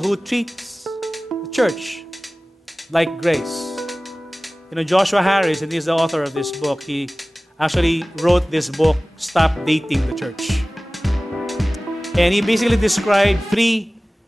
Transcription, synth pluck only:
0.86 0.97 A4 medium
1.02 1.10 A4 medium
1.31 1.42 E4 medium
1.58 1.65 E4 medium
1.69 1.80 E4 medium
3.07 3.62 E4 medium
3.78 3.85 B4 medium
3.88 3.99 B4 medium
5.26 5.37 A4 medium
5.43 5.50 A4 medium
5.98 6.09 E4 medium
6.36 6.81 G4 medium
8.18 8.25 B4 medium
8.30 8.40 B4 medium
9.67 9.78 A4 medium
9.84 9.91 A4 medium
10.12 10.22 E4 medium
10.39 10.46 E4 medium
10.49 10.60 E4 medium
11.87 12.15 E4 medium
12.59 12.66 B4 medium
12.71 12.81 B4 medium

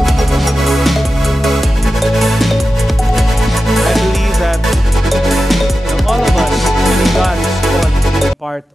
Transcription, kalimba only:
0.19 0.28 G#5 medium
0.47 0.58 G#5 medium
0.96 1.35 E5 medium
2.02 2.13 C#5 medium
2.51 2.79 C#5 medium
2.99 3.05 F#5 medium
3.09 3.15 F#5 medium
3.86 3.94 E5 medium
3.95 4.34 A5 medium
5.12 5.22 C#5 medium
5.60 5.89 C#5 medium
6.08 6.15 F#5 medium
6.18 6.24 F#5 medium
6.38 6.48 A5 loud
6.66 6.77 A5 medium
7.15 7.54 E5 medium
8.21 8.32 C#5 medium

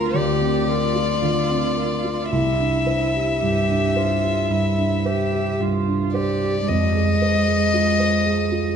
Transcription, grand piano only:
0.00 0.12 D2 soft
0.00 1.22 D3 soft
0.00 0.41 C4 soft
0.00 0.95 F4 soft
0.00 0.69 A#4 soft
0.14 2.26 D2 soft
0.41 0.84 C4 soft
0.69 1.12 A#4 soft
0.95 1.38 F4 soft
1.22 1.65 D3 soft
1.50 1.93 C4 soft
1.77 2.20 A#4 soft
2.04 2.31 F4 soft
2.32 4.47 C2 soft
2.60 3.03 D4 soft
2.86 3.30 C5 soft
3.15 3.58 G4 soft
3.42 3.85 G2 soft
3.69 4.12 D4 soft
3.96 4.40 C5 soft
4.23 4.67 G4 soft
4.50 4.94 G2 soft
4.78 5.22 D4 soft
5.05 5.49 C5 soft
5.33 5.77 G4 soft
5.60 6.04 G2 soft
5.87 6.31 D4 soft
6.14 6.58 C5 soft
6.42 6.69 G4 soft
6.69 8.75 F2 soft
6.95 7.37 G#4 soft
7.22 7.64 C5 soft
7.47 7.90 G#4 soft
7.74 8.16 F4 soft
8.00 8.42 C5 soft
8.26 8.68 G#4 soft
8.52 8.76 F4 soft

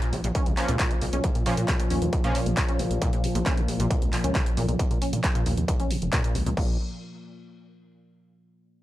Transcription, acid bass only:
0.02 0.14 A#2 medium
0.13 0.17 D#3 medium
0.24 0.28 A#2 medium
0.35 0.48 C#4 medium
0.46 0.52 A#2 medium
0.69 0.78 A#2 loud
0.79 0.92 A#2 medium
0.91 0.94 D#3 medium
1.02 1.05 A#2 medium
1.13 1.25 C#4 medium
1.24 1.30 A#2 medium
1.46 1.55 A#2 loud
1.57 1.70 A#2 medium
1.68 1.72 D#3 medium
1.80 1.83 A#2 medium
1.90 2.03 C#4 medium
2.02 2.08 A#2 medium
2.24 2.33 A#2 loud
2.35 2.48 A#2 medium
2.46 2.50 D#3 medium
2.57 2.61 A#2 medium
2.68 2.81 C#4 medium
2.79 2.86 A#2 medium
3.02 3.11 A#2 loud
3.13 3.25 A#2 medium
3.24 3.28 D#3 medium
3.35 3.39 A#2 medium
3.46 3.59 C#4 medium
3.57 3.63 A#2 medium
3.80 3.89 A#2 loud
3.91 4.03 A#2 medium
4.02 4.05 D#3 medium
4.13 4.17 A#2 medium
4.24 4.36 C#4 medium
4.35 4.41 A#2 medium
4.57 4.66 A#2 loud
4.68 4.81 A#2 medium
4.79 4.83 D#3 medium
4.91 4.94 A#2 medium
5.02 5.14 C#4 medium
5.13 5.19 A#2 medium
5.35 5.44 A#2 loud
5.46 5.59 A#2 medium
5.57 5.61 D#3 medium
5.68 5.72 A#2 medium
5.80 5.92 C#4 medium
5.90 5.97 A#2 medium
6.13 6.22 A#2 loud
6.24 6.36 A#2 medium
6.35 6.39 D#3 medium
6.46 6.50 A#2 medium
6.57 6.78 A#2 medium

